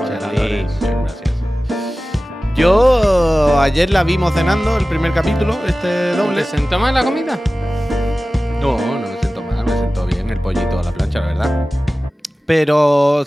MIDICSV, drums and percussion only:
0, 0, Header, 1, 2, 480
1, 0, Start_track
1, 0, Tempo, 884956
1, 203, Time_signature, 4, 2, 24, 8
1, 6566, End_track
2, 0, Start_track
2, 0, Title_t, "Drums"
2, 109, Note_on_c, 9, 42, 54
2, 163, Note_off_c, 9, 42, 0
2, 199, Note_on_c, 9, 42, 76
2, 202, Note_on_c, 9, 36, 95
2, 253, Note_off_c, 9, 42, 0
2, 256, Note_off_c, 9, 36, 0
2, 439, Note_on_c, 9, 42, 64
2, 493, Note_off_c, 9, 42, 0
2, 588, Note_on_c, 9, 42, 51
2, 642, Note_off_c, 9, 42, 0
2, 678, Note_on_c, 9, 42, 72
2, 682, Note_on_c, 9, 36, 105
2, 682, Note_on_c, 9, 37, 93
2, 733, Note_off_c, 9, 42, 0
2, 736, Note_off_c, 9, 36, 0
2, 737, Note_off_c, 9, 37, 0
2, 919, Note_on_c, 9, 42, 71
2, 973, Note_off_c, 9, 42, 0
2, 1069, Note_on_c, 9, 42, 50
2, 1123, Note_off_c, 9, 42, 0
2, 1161, Note_on_c, 9, 42, 83
2, 1162, Note_on_c, 9, 36, 97
2, 1215, Note_off_c, 9, 42, 0
2, 1217, Note_off_c, 9, 36, 0
2, 1406, Note_on_c, 9, 42, 81
2, 1460, Note_off_c, 9, 42, 0
2, 1552, Note_on_c, 9, 42, 49
2, 1606, Note_off_c, 9, 42, 0
2, 1643, Note_on_c, 9, 42, 69
2, 1644, Note_on_c, 9, 36, 105
2, 1647, Note_on_c, 9, 37, 110
2, 1697, Note_off_c, 9, 42, 0
2, 1698, Note_off_c, 9, 36, 0
2, 1701, Note_off_c, 9, 37, 0
2, 1882, Note_on_c, 9, 42, 68
2, 1936, Note_off_c, 9, 42, 0
2, 2032, Note_on_c, 9, 42, 58
2, 2086, Note_off_c, 9, 42, 0
2, 2123, Note_on_c, 9, 42, 80
2, 2124, Note_on_c, 9, 36, 89
2, 2177, Note_off_c, 9, 42, 0
2, 2179, Note_off_c, 9, 36, 0
2, 2362, Note_on_c, 9, 42, 62
2, 2416, Note_off_c, 9, 42, 0
2, 2512, Note_on_c, 9, 42, 52
2, 2566, Note_off_c, 9, 42, 0
2, 2603, Note_on_c, 9, 42, 76
2, 2604, Note_on_c, 9, 36, 100
2, 2607, Note_on_c, 9, 37, 97
2, 2657, Note_off_c, 9, 42, 0
2, 2658, Note_off_c, 9, 36, 0
2, 2661, Note_off_c, 9, 37, 0
2, 2839, Note_on_c, 9, 42, 74
2, 2893, Note_off_c, 9, 42, 0
2, 2990, Note_on_c, 9, 42, 50
2, 3045, Note_off_c, 9, 42, 0
2, 3083, Note_on_c, 9, 36, 99
2, 3083, Note_on_c, 9, 42, 82
2, 3138, Note_off_c, 9, 36, 0
2, 3138, Note_off_c, 9, 42, 0
2, 3325, Note_on_c, 9, 42, 77
2, 3379, Note_off_c, 9, 42, 0
2, 3475, Note_on_c, 9, 42, 46
2, 3530, Note_off_c, 9, 42, 0
2, 3565, Note_on_c, 9, 42, 75
2, 3566, Note_on_c, 9, 36, 98
2, 3569, Note_on_c, 9, 37, 112
2, 3620, Note_off_c, 9, 36, 0
2, 3620, Note_off_c, 9, 42, 0
2, 3623, Note_off_c, 9, 37, 0
2, 3804, Note_on_c, 9, 42, 65
2, 3858, Note_off_c, 9, 42, 0
2, 3954, Note_on_c, 9, 42, 56
2, 4008, Note_off_c, 9, 42, 0
2, 4044, Note_on_c, 9, 42, 82
2, 4046, Note_on_c, 9, 36, 102
2, 4098, Note_off_c, 9, 42, 0
2, 4100, Note_off_c, 9, 36, 0
2, 4286, Note_on_c, 9, 42, 65
2, 4340, Note_off_c, 9, 42, 0
2, 4434, Note_on_c, 9, 42, 52
2, 4488, Note_off_c, 9, 42, 0
2, 4524, Note_on_c, 9, 42, 80
2, 4525, Note_on_c, 9, 36, 102
2, 4528, Note_on_c, 9, 37, 91
2, 4578, Note_off_c, 9, 42, 0
2, 4580, Note_off_c, 9, 36, 0
2, 4582, Note_off_c, 9, 37, 0
2, 4762, Note_on_c, 9, 42, 73
2, 4816, Note_off_c, 9, 42, 0
2, 4913, Note_on_c, 9, 42, 45
2, 4967, Note_off_c, 9, 42, 0
2, 5005, Note_on_c, 9, 36, 98
2, 5005, Note_on_c, 9, 42, 84
2, 5059, Note_off_c, 9, 36, 0
2, 5059, Note_off_c, 9, 42, 0
2, 5249, Note_on_c, 9, 42, 79
2, 5303, Note_off_c, 9, 42, 0
2, 5397, Note_on_c, 9, 42, 48
2, 5451, Note_off_c, 9, 42, 0
2, 5486, Note_on_c, 9, 36, 108
2, 5486, Note_on_c, 9, 42, 75
2, 5490, Note_on_c, 9, 37, 107
2, 5540, Note_off_c, 9, 36, 0
2, 5541, Note_off_c, 9, 42, 0
2, 5544, Note_off_c, 9, 37, 0
2, 5723, Note_on_c, 9, 42, 69
2, 5778, Note_off_c, 9, 42, 0
2, 5873, Note_on_c, 9, 42, 57
2, 5927, Note_off_c, 9, 42, 0
2, 5962, Note_on_c, 9, 42, 81
2, 5964, Note_on_c, 9, 36, 98
2, 6016, Note_off_c, 9, 42, 0
2, 6018, Note_off_c, 9, 36, 0
2, 6202, Note_on_c, 9, 42, 64
2, 6256, Note_off_c, 9, 42, 0
2, 6350, Note_on_c, 9, 42, 51
2, 6404, Note_off_c, 9, 42, 0
2, 6441, Note_on_c, 9, 42, 72
2, 6443, Note_on_c, 9, 36, 96
2, 6445, Note_on_c, 9, 37, 90
2, 6495, Note_off_c, 9, 42, 0
2, 6498, Note_off_c, 9, 36, 0
2, 6499, Note_off_c, 9, 37, 0
2, 6566, End_track
0, 0, End_of_file